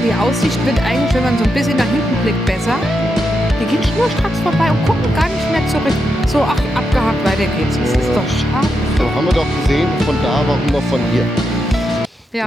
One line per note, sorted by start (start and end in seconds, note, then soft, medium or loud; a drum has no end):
0.00 0.74 D4 medium
0.00 0.80 D5 loud
0.07 0.31 A#1 medium
0.07 0.41 A#2 medium
0.07 0.41 F3 loud
0.07 0.41 A#3 loud
0.42 0.65 A#1 loud
0.42 0.76 A#2 loud
0.42 0.76 F3 loud
0.42 0.77 A#3 loud
0.42 snare loud
0.42 crash medium
0.76 0.99 A#1 loud
0.76 1.09 A#2 loud
0.76 1.10 F3 loud
0.76 1.10 A#3 medium
0.76 1.10 E4 medium
0.76 1.09 E5 medium
0.76 kick medium
0.94 snare soft
1.10 1.33 G1 medium
1.10 1.43 A#2 loud
1.10 1.44 F3 loud
1.10 1.44 A#3 loud
1.10 1.44 F4 medium
1.10 1.43 F5 loud
1.10 kick medium
1.10 crash medium
1.44 1.67 A#1 medium
1.44 1.78 A#2 medium
1.44 1.79 F3 loud
1.44 1.79 A#3 loud
1.44 1.78 D4 medium
1.44 1.79 D5 loud
1.44 kick medium
1.78 2.02 A#1 medium
1.78 2.11 A#2 loud
1.78 2.12 F3 loud
1.78 2.12 A#3 loud
1.78 2.28 D4 medium
1.78 2.27 D5 medium
1.78 snare loud
1.78 crash medium
2.12 2.36 A#1 medium
2.12 2.45 A#2 medium
2.12 2.46 F3 medium
2.12 2.46 A#3 medium
2.47 2.70 A1 loud
2.47 2.81 A2 loud
2.47 2.81 E3 loud
2.47 2.82 A3 loud
2.47 2.81 F#4 medium
2.47 2.80 F#5 loud
2.47 kick loud
2.47 crash medium
2.82 3.05 A1 loud
2.82 3.14 A2 medium
2.82 3.14 E3 medium
2.82 3.15 A3 loud
2.82 3.48 E4 medium
2.82 3.47 E5 loud
3.15 3.61 A1 medium
3.15 3.48 A2 loud
3.15 3.49 E3 loud
3.15 3.50 A3 loud
3.15 snare loud
3.15 crash medium
3.49 3.82 A2 medium
3.49 3.82 E3 loud
3.49 3.84 A3 loud
3.49 4.15 D4 medium
3.49 4.18 D5 medium
3.49 kick loud
3.67 snare soft
3.83 4.07 A1 medium
3.83 4.17 A2 loud
3.83 4.18 E3 loud
3.83 4.19 A3 loud
3.83 kick loud
3.83 crash medium
4.03 snare soft
4.18 4.41 A1 loud
4.18 4.51 A2 loud
4.18 4.51 E3 loud
4.18 4.52 A3 loud
4.18 4.51 C#4 medium
4.18 4.50 C#5 medium
4.18 kick medium
4.52 4.75 A1 medium
4.52 4.85 A2 loud
4.52 4.85 E3 loud
4.52 4.86 A3 loud
4.52 5.01 C#4 medium
4.52 5.00 C#5 medium
4.52 high tom medium
4.70 mid tom medium
4.86 5.10 A1 medium
4.86 5.19 A2 medium
4.86 5.19 E3 medium
4.86 5.21 A3 medium
4.86 mid tom loud
5.04 floor tom medium
5.20 5.44 D1 medium
5.20 5.55 D2 loud
5.20 5.54 A2 loud
5.20 5.56 D3 loud
5.20 5.54 E4 medium
5.20 5.54 E5 medium
5.20 kick loud
5.20 splash loud
5.20 crash medium
5.55 5.78 D1 medium
5.55 5.89 D2 medium
5.55 5.89 A2 loud
5.55 5.90 D3 loud
5.55 6.55 F#4 medium
5.55 6.54 F#5 loud
5.89 6.12 D1 medium
5.89 6.24 D2 loud
5.89 6.24 A2 loud
5.89 6.25 D3 loud
5.89 snare loud
5.89 crash medium
6.24 6.46 D1 medium
6.24 6.57 D2 medium
6.24 6.57 A2 loud
6.24 6.58 D3 loud
6.24 kick medium
6.57 6.80 B1 medium
6.57 6.91 D2 medium
6.57 6.92 A2 loud
6.57 6.92 D3 loud
6.57 6.91 D4 medium
6.57 6.91 D5 medium
6.57 kick loud
6.57 crash medium
6.92 7.15 D1 medium
6.92 7.25 D2 medium
6.92 7.26 A2 medium
6.92 7.26 D3 loud
6.92 7.57 D4 medium
6.92 7.57 D5 medium
6.92 kick medium
7.26 7.49 D1 loud
7.26 7.59 D2 loud
7.26 7.60 A2 loud
7.26 7.60 D3 loud
7.26 snare loud
7.26 crash medium
7.60 7.84 D1 medium
7.60 7.93 D2 medium
7.60 7.94 A2 medium
7.60 7.94 D3 medium
7.94 8.17 D1 loud
7.94 8.28 D2 loud
7.94 8.28 A2 loud
7.94 8.29 D3 loud
7.94 kick loud
7.94 crash medium
8.29 8.52 D1 medium
8.29 8.62 D2 medium
8.29 8.62 A2 medium
8.29 8.63 D3 medium
8.62 9.09 D1 medium
8.62 8.96 D2 loud
8.62 8.97 A2 loud
8.62 8.97 D3 loud
8.62 snare loud
8.62 crash medium
8.97 9.29 D2 medium
8.97 9.30 A2 medium
8.97 9.30 D3 loud
8.97 9.31 F#4 medium
8.97 9.33 F#5 loud
8.97 kick medium
9.30 9.54 D1 medium
9.30 9.63 D2 medium
9.30 9.64 A2 loud
9.30 9.64 D3 medium
9.30 9.65 F#4 medium
9.30 9.68 F#5 loud
9.30 kick loud
9.30 crash medium
9.50 snare soft
9.65 9.88 D1 loud
9.65 9.97 D2 loud
9.65 9.97 A2 loud
9.65 9.98 D3 loud
9.65 9.99 F#4 medium
9.65 kick medium
9.69 10.00 F#5 loud
9.98 10.23 D1 medium
9.98 10.32 D2 loud
9.98 10.32 A2 loud
9.98 10.33 D3 loud
9.98 10.49 A4 medium
9.98 10.49 A5 loud
9.98 snare loud
9.98 crash medium
10.33 10.57 B1 medium
10.33 10.66 D2 medium
10.33 10.66 A2 medium
10.33 10.66 D3 loud
10.67 10.91 A#1 loud
10.67 11.00 A#2 medium
10.67 11.01 F3 loud
10.67 11.01 A#3 loud
10.67 11.68 D4 medium
10.67 11.44 D5 medium
10.67 kick loud
10.67 crash medium
11.02 11.25 A#1 loud
11.02 11.35 A#2 loud
11.02 11.36 F3 loud
11.02 11.36 A#3 loud
11.37 11.60 A#1 medium
11.37 11.69 A#2 loud
11.37 11.70 F3 loud
11.37 11.71 A#3 loud
11.37 snare loud
11.37 crash medium
11.44 11.75 C5 medium
11.71 11.94 A#1 medium
11.71 12.04 A#2 loud
11.71 12.04 F3 medium
11.71 12.05 A#3 loud
11.71 12.05 E4 medium
11.71 12.05 E5 loud
11.71 kick medium
11.88 snare soft